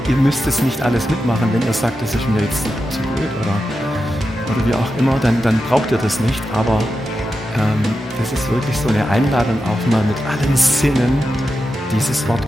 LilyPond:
<<
  \new Staff \with { instrumentName = "Transistor combo organ" } { \time 4/4 \key c \major \tempo 4 = 116 c''8 g'4 a'8 \tuplet 3/2 { b'8 a'8 f'8 e'8 f'8 g'8~ } | g'8. r4 r16 e''8 d''4 c''8 | b'16 c''16 b'16 a'16 g'16 f'16 e'16 e'8 r8. e''16 d''8 c''16~ | c''16 b'16 a'8 g'16 f'16 e'8 r4. c''16 a'16 |
c''8 a'8 b'8 a'16 g'16 e'8 f'16 a'16 g'8 a'16 g'16 | a'8 g'4 b'8 a'16 b'16 a'8 g'4 | }
  \new Staff \with { instrumentName = "Transistor combo organ" } { \clef bass \time 4/4 \key c \major r4. <c g c'>4. <c g c'>8 r8 | <c g c'>4. <c g c'>8 r2 | r8 <e a c'>4. r4 <e a c'>8 r8 | r8 <e a c'>4. r2 |
r4. <c g c'>8 r2 | <c g c'>8 r4 <c g c'>8 r2 | }
  \new Staff \with { instrumentName = "Overdriven electric guitar" } { \clef bass \time 4/4 \key c \major c8 d4 c4 f8 d4 | c8 d4 c4 f8 d4 | a,8 c4 a,4 d8 b,4 | a,8 c4 a,4 d8 b,4 |
c8 d4 c4 f8 d4 | c8 d4 c4 f8 d4 | }
  \new Staff \with { instrumentName = "Fingered electric bass" } { \clef bass \time 4/4 \key c \major c,8 d,4 c,4 f,8 d,4 | c,8 d,4 c,4 f,8 d,4 | a,,8 c,4 a,,4 d,8 b,,4 | a,,8 c,4 a,,4 d,8 b,,4 |
c,8 d,4 c,4 f,8 d,4 | c,8 d,4 c,4 f,8 d,4 | }
  \new DrumStaff \with { instrumentName = "Drums" } \drummode { \time 4/4 <bd cymr>8 cymr16 bd16 <cymr sn>8 cymr16 bd16 <bd cymr>8 cymr8 <cymr sn>8 cymr8 | <bd cymr>8 cymr16 bd16 <cymr sn>16 bd16 cymr16 bd16 <bd cymr>8 cymr8 sn16 tommh16 toml16 tomfh16 | <bd cymr>8 cymr16 bd16 <cymr sn>8 cymr16 bd16 <bd cymr>8 cymr8 <cymr sn>8 <cymr sn>16 sn16 | <bd cymr>8 cymr16 <bd sn>16 <cymr sn>8 cymr16 bd16 <bd cymr>8 cymr8 <cymr sn>16 sn16 cymr8 |
<bd cymr>8 cymr16 bd16 <cymr sn>8 cymr16 <bd sn>16 <bd cymr>8 cymr16 sn16 <cymr sn>8 cymr8 | <bd cymr>8 cymr16 bd16 <cymr sn>16 bd16 cymr16 <bd sn>16 <bd cymr>8 cymr8 tommh8 toml16 bd16 | }
>>